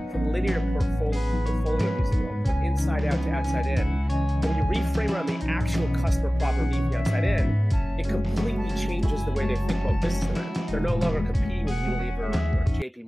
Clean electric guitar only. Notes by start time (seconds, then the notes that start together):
Already playing: D#4
0.14 D#4
0.47 B3
0.80 C#4
1.12 G#4
1.46 C#5
1.79 C#4
2.11 B3
2.44 C#4
2.77 C#4
3.11 B3
3.44 C#4
3.77 E4
4.09 C#5
4.43 C#4
4.75 C#4
5.08 E4
5.42 D#4
5.74 B3
6.07 C#4
6.40 G#4
6.73 C#5
7.06 C#4
7.39 B3
7.72 C#4
8.05 C#4
8.38 B3
8.70 C#4
9.03 E4
9.36 C#5
9.69 C#4
10.02 C#4
10.35 E4
10.68 D#4
11.01 B3
11.34 C#4
11.67 G#4
11.99 C#4
12.32 G#4
12.66 C#4